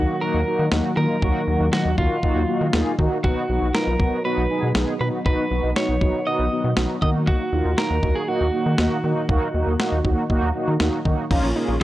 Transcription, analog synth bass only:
0.34 D#2
0.59 D#3
0.72 D#2
0.97 D#3
1.22 D#2
1.47 D#2
1.60 D#2
1.85 D#2
1.98 D#2
2.36 D#2
2.61 D#3
2.74 D#2
2.99 D#3
3.24 B1
3.49 B1
3.62 B1
3.87 B1
4.00 B1
4.37 B1
4.63 B2
4.75 B1
5.00 B2
5.26 B1
5.51 B1
5.64 B1
5.89 B1
6.01 B1
6.39 B1
6.64 B2
6.77 B1
7.02 D#3
7.53 D#2
7.65 D#2
7.90 D#2
8.03 D#2
8.41 D#2
8.66 D#3
8.79 D#2
9.04 D#3
9.29 D#2
9.54 D#2
9.67 D#2
9.92 D#2
10.05 D#2
10.42 D#2
10.68 D#3
10.80 D#2
11.05 D#3
11.31 A#1
11.43 A#1
11.68 A#1

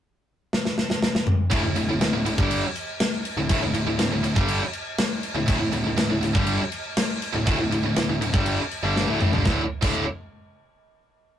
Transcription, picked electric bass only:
1.51 D1
1.62 D1
1.75 D1
1.87 D1
2.00 D1
2.11 D1
2.25 D1
2.38 G1
3.37 D1
3.50 D1
3.61 D1
3.74 D1
3.86 D1
3.99 D1
4.10 D1
4.23 D1
4.36 G1
5.35 D1
5.48 D1
5.60 D1
5.72 D1
5.84 D1
5.98 D1
6.09 D1
6.22 D1
6.34 G1
7.34 D1
7.47 D1
7.59 D1
7.71 D1
7.84 D1
7.95 D1
8.08 D1
8.21 D1
8.33 G1
8.83 G1
9.08 D1
9.20 A1
9.32 G1
9.45 D1
9.82 D1

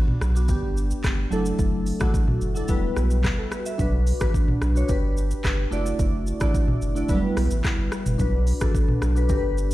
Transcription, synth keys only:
Already playing: B3 D4 F#4
0.35 B3 D4 F#4
0.48 B3 D4 G4
1.30 F#3 A3 D4 E4 A4
1.99 F#3 A3 D4 E4 F#4
2.55 F#3 A3 D4 E4 A4
2.68 G3 B3 E4 F#4 B4
3.38 E4 A4
3.52 F#4 B4
3.66 B4 E5
3.78 D4 F#4 B4
4.20 D4 F#4 B4
4.75 D4 F#4 C#5
4.88 D4 G4 B4
5.71 A3 D4 E4 F#4 D5
6.40 A3 D4 E4 F#4 D5
6.95 A3 D4 E4 F#4 D5
7.08 F#3 B3 E4 F#4 B4
7.14 G3
8.18 D4 F#4 B4
8.60 D4 F#4 A4
9.15 D4 F#4 B4
9.28 D4 G4 A#4
9.37 B4

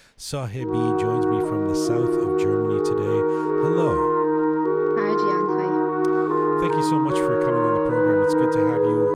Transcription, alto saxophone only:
0.61 F#4
1.45 D#4
1.85 F4
2.26 F#4
2.67 G#4
3.06 A#4
4.67 G#4
5.48 F#4
6.27 G#4
7.09 A#4
7.90 B4

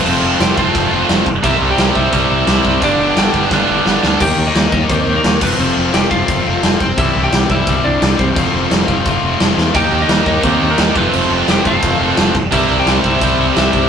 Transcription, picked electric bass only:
0.05 F1
0.22 F1
0.40 F1
0.57 F1
0.75 F1
0.91 F1
1.09 F1
1.26 F1
1.44 C2
1.61 C2
1.78 C2
1.96 C2
2.13 C2
2.30 C2
2.47 C2
2.65 C2
2.82 G1
2.99 G1
3.17 G1
3.34 G1
3.51 G1
3.69 G1
3.86 G1
4.04 D2
4.21 D#2
4.38 D#2
4.55 D#2
4.72 D#2
4.90 D#2
5.07 D#2
5.24 D#2
5.42 F1
5.59 F1
5.77 F1
5.94 F1
6.11 F1
6.28 F1
6.46 F1
6.63 F1
6.80 F1
6.98 C2
7.15 C2
7.32 C2
7.50 C2
7.67 C2
7.85 C2
8.02 C2
8.19 C2
8.36 F1
8.54 F1
8.71 F1
8.88 F1
9.06 F1
9.23 F1
9.41 F1
9.57 E2
9.75 D#2
9.92 D#2
10.09 D#2
10.26 D#2
10.44 D#2
10.61 D#2
10.78 D#2
10.96 F1
11.14 F1
11.31 F1
11.48 F1
11.65 F1
11.83 F1
12.00 F1
12.18 F1
12.35 F1
12.52 C2
12.69 C2
12.86 C2
13.04 C2
13.22 C2
13.39 C2
13.56 C2
13.73 C2

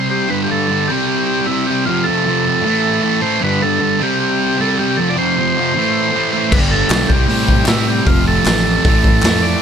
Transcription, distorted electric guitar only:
Already playing: C3 G3 C4
0.28 G2 D3 G3
0.49 G3
0.53 D3
0.68 G2 D3 G3
0.89 C3 G3 C4
1.48 C3 G3
1.52 C4
1.67 C4
1.71 G3
1.86 F2 C3 F3
2.06 F3
2.11 C3
2.25 F2 C3
2.30 F3
2.46 C3 F3
2.62 A2 E3
2.67 A3
3.01 A2 E3 A3
3.21 E3 A3
3.41 G2 D3
3.45 G3
3.61 D3 G3
3.79 G2 D3 G3
4.00 C3 G3 C4
4.58 C3 G3 C4
4.79 G3 C4
4.98 F2 C3 F3
5.17 C3 F3
5.38 F2 C3 F3
5.57 C3 F3
5.75 A2 E3 A3
6.12 A2 E3
6.16 A3
6.33 E3 A3
6.54 G2 D3 G3
6.72 D3 G3
6.93 G2 D3
6.97 G3
7.12 C3 G3 C4
7.67 C3 G3 C4
7.87 G3 C4
8.05 F2 C3
8.09 F3
8.23 C3 F3
8.43 F2 C3 F3
8.63 F3
8.68 C3
8.84 A2 E3 A3
9.22 A2 E3 A3
9.42 A3
9.46 E3

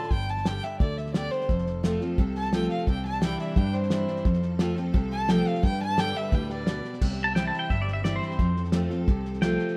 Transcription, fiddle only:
Already playing: A5
0.11 G5
0.30 A5
0.46 G5
0.64 E5
0.80 D5
0.97 E5
1.14 D5
1.31 C5
2.37 A5
2.54 G5
2.71 F5
2.88 G5
3.05 A5
3.23 G5
3.40 E5
3.57 G5
3.73 C5
5.12 A5
5.29 G5
5.48 F5
5.64 G5
5.82 A5
5.99 G5
6.17 E5
6.34 G5
6.52 D5

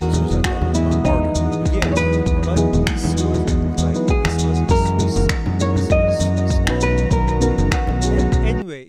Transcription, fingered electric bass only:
Already playing: E2
0.30 E1
0.61 E2
1.05 E2
1.35 E2
1.82 E2
2.26 E2
2.73 E1
3.04 E2
3.48 E2
3.78 E2
4.25 E2
4.69 F#2
5.16 F#1
5.46 F#2
5.90 F#2
6.20 F#2
6.67 B1
7.11 B1
7.58 F#1
7.88 B1
8.32 B1

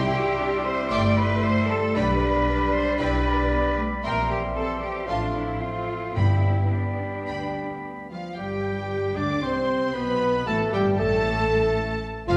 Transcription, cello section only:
Already playing: G4
0.65 C5
0.91 D5
1.17 B4
1.43 C5
1.68 A4
1.94 B4
2.73 C5
2.99 B4
4.04 A#4
4.31 G4
4.56 A4
4.82 G4
5.07 F4
5.33 E4
5.61 F4
6.16 E4
6.72 D4
8.10 F3
8.37 G3
9.16 D4
9.43 C4
9.95 B3
10.47 A3
10.73 G3
10.99 A3
12.28 F3

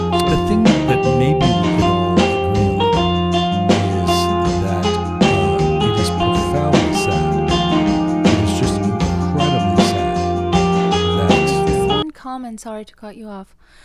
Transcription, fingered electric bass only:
Already playing: F2
0.27 F2
0.65 D2
1.04 D#2
2.16 F2
2.55 G2
2.93 F2
3.51 G2
4.07 F2
4.83 F2
5.21 D2
5.59 D#2
5.97 F2
6.35 F2
6.74 D2
7.13 D#2
8.26 F2
8.63 G2
9.00 F2
9.60 G2
10.16 F2
10.92 F2
11.30 D2
11.67 C2

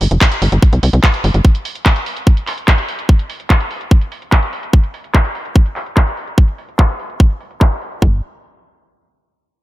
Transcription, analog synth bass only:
0.01 G1
0.11 F1
0.42 G1
0.52 G1
0.73 C2
0.83 C2
0.93 C2
1.24 G1
1.34 G1
8.02 G1

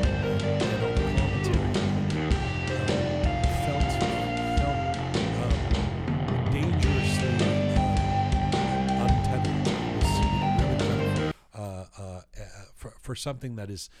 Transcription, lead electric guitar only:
0.04 C5
0.23 A#4
0.43 D5
0.63 C5
0.80 A#4
0.99 G4
2.32 G4
2.70 C5
2.89 D5
3.26 F5
6.85 G4
7.22 C5
7.41 D5
7.77 G5
10.05 A#5
10.43 G5
10.61 D5
10.79 A#4
10.99 C5
11.18 A#4

